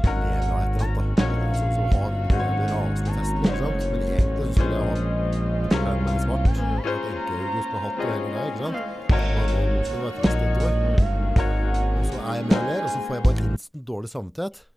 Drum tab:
CC |------|------|------|------|
HH |xxxxxx|xxxxxx|xxxxxx|------|
SD |---o--|---o--|---o--|------|
BD |o----o|o----o|o----o|------|

CC |x-----|------|
HH |-xxxxx|xxxxxx|
SD |---o--|---o--|
BD |o----o|o----o|